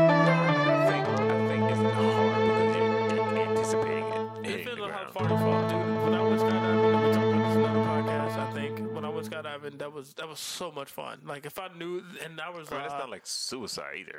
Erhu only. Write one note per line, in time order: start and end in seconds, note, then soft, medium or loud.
0.00 0.10 E5 medium
0.09 0.30 D5 medium
0.29 0.49 C5 medium
0.48 0.70 D5 medium
0.68 0.90 E5 loud
0.88 1.06 G4 medium
1.07 1.25 G#4 medium
1.25 4.44 A4 medium
5.31 9.21 A4 medium